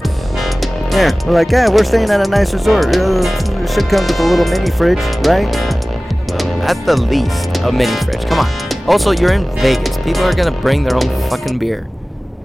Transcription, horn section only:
X:1
M:4/4
L:1/16
Q:"Swing 16ths" 1/4=104
K:Fm
V:1 name="Horn section"
z2 [CEFA] z3 [CEFA] z8 z | z2 [CEFB] z3 [CEFA] z2 [CEFc]6- [CEFc] | z2 [C=DFA] z3 [CDFA] z8 z | z2 [C=DFB] z3 [CDFA] z2 [CDFc] [CDFA]2 z4 |
z2 [CEFA] z3 [CEFA] z8 z |]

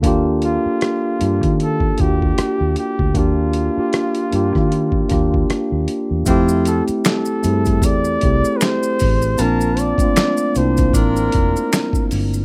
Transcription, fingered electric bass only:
X:1
M:4/4
L:1/16
Q:"Swing 16ths" 1/4=77
K:F
V:1 name="Fingered electric bass" clef=bass
_E,,3 z3 G,, _E,3 E,,2 z E,, z D,, | _E,,3 z3 G,, _E,3 E,,2 z E,, z =E,, | F,,3 z3 G,,2 E,,2 C,, z3 A,,,2 | B,,,3 z3 C,,2 A,,,2 F,,, z3 G,,,2 |]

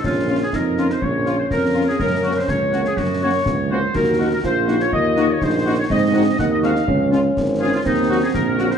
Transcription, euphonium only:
X:1
M:2/4
L:1/8
Q:1/4=123
K:Ebdor
V:1 name="Euphonium"
D2 E2 | D4 | D4- | D3 z |
G2 F2- | F2 E2 | C2 E2 | D4 |
C4 |]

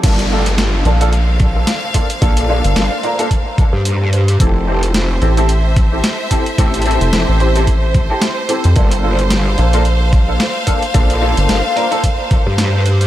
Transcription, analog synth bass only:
X:1
M:4/4
L:1/16
Q:"Swing 16ths" 1/4=110
K:Gdor
V:1 name="Analog synth bass" clef=bass
z6 B,,,6 z4 | z3 G,,, z12 | z6 A,,,6 z4 | z3 F,,, z A,,,6 z4 F,, |
z6 B,,,6 z4 | z3 G,,, z12 |]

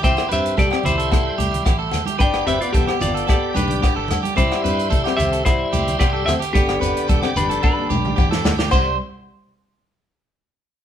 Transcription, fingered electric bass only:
X:1
M:4/4
L:1/16
Q:1/4=110
K:C
V:1 name="Fingered electric bass" clef=bass
C,, z G,,2 C,, z C,,4 C,,2 A,,,2 z2 | G,,,2 G,,, z E,,, z G,,,2 z2 B,,,2 z G,,, G,, z | C,, z G,,2 C,, z C,,4 C,,2 C,,2 z2 | G,,,2 G,,, z E,,, z G,,,2 z2 B,,,2 E,,2 D,,2 |
C,,2 z12 z2 |]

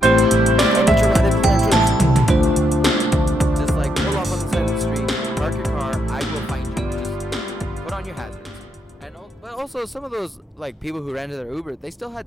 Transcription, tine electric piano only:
X:1
M:4/4
L:1/8
Q:"Swing 16ths" 1/4=107
K:Am
V:1 name="Tine electric piano"
[A,CEGc]8 | [A,DFc]8 | [A,EGc]8 | [B,FGd]4- [B,FGd] [B,FGd]3 |
[A,EGc]8 |]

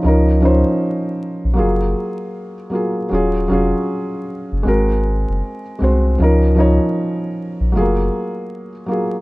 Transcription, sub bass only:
X:1
M:4/4
L:1/16
Q:"Swing 16ths" 1/4=78
K:Db
V:1 name="Sub bass" clef=bass
D,,3 z4 B,,, G,,,2 z6 | E,,,2 F,,, z4 G,,, A,,,3 G,,, z2 C,,2 | D,,3 z4 B,,, G,,,2 z6 |]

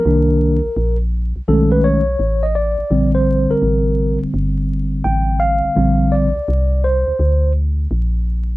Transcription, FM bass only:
X:1
M:4/4
L:1/16
Q:"Swing 16ths" 1/4=84
K:Bb
V:1 name="FM bass" clef=bass
C,,3 B,,, B,,,3 _C,, =B,,,4 A,,,3 A,,, | B,,,3 A,,, A,,,3 G,,, G,,,4 A,,,3 A,,, | B,,,3 C,, C,,3 D,, D,,4 B,,,4 |]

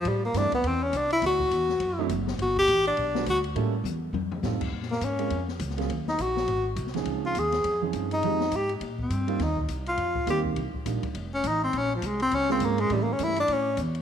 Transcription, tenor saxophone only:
X:1
M:4/4
L:1/8
Q:"Swing" 1/4=205
K:Aphr
V:1 name="Tenor saxophone"
G, B, D =B, C ^C D E | ^F6 z2 | ^F G2 D3 F z | z8 |
[K:Bbdor] z B, D3 z3 | z E _G3 z3 | z F A3 z2 E- | E2 G z2 C3 |
E z2 F3 G z | z4 z D E C | D F, A, C D C B, A, | (3G, B, ^C =E =D C2 z2 |]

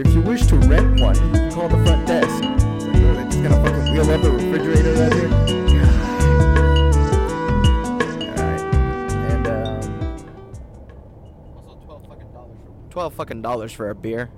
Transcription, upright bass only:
X:1
M:4/4
L:1/16
Q:"Swing 16ths" 1/4=83
K:Ador
V:1 name="Upright bass" clef=bass
A,,, z G,,,4 z3 A,,, z4 A,, z | G,,, z D,,4 z4 B,,, G,,, z G,,, z D,, | E,,, z D,,4 z3 E,,, z4 E,, z | C,, z G,,,4 z4 E,, C,, z C,, z G,,, |]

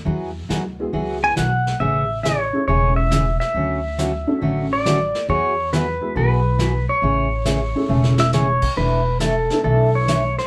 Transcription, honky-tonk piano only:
X:1
M:4/4
L:1/8
Q:"Swing" 1/4=138
K:A
V:1 name="Honky-tonk piano"
z3 [G,B,EFG]3 z2 | z3 [A,CEGA]3 z2 | z3 [A,CDFA]3 z2 | z3 [G,B,EFG]3 z2 |
z3 [A,CEGA]3 z2 | z3 [A,B,DEA]3 z2 |]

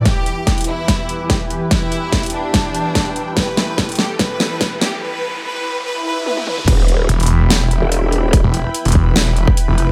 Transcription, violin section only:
X:1
M:4/4
L:1/8
Q:1/4=145
K:Em
V:1 name="Violin section"
G3 E3 G z | E3 D4- D | B3 G B3 G | B2 B2 B B B B |
z8 | z8 |]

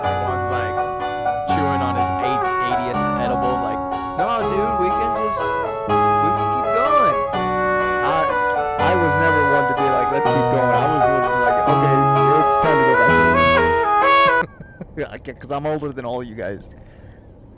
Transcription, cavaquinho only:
X:1
M:3/4
L:1/8
Q:"Swing" 1/4=124
K:Bdor
V:1 name="Cavaquinho"
[DBdf]2 [DBdf] [Bdf] [DBdf] [Bdf] | [F^Acf]2 [FAcf] [Acf] [FAcf] [Acf] | [F^Acf]2 [FAcf]2 [FAcf] [Acf] | [EGce]2 [EGce] [Gce] [EGce] [Gce] |
[EGce]2 [EGce] [Gce] [EGce] [Gce] | [DBdf]2 [DBdf]2 [DBdf] [Bdf] | [DBdf]2 [DBdf] [Bdf] [DBdf]2 | [K:B] [FBdf]2 [FBdf] [Bdf] [FBdf] [Bdf] |
[EGce]2 [EGce] [Gce] [EGce]2 | [EGBe]2 [EGBe]2 [EGBe]2 |]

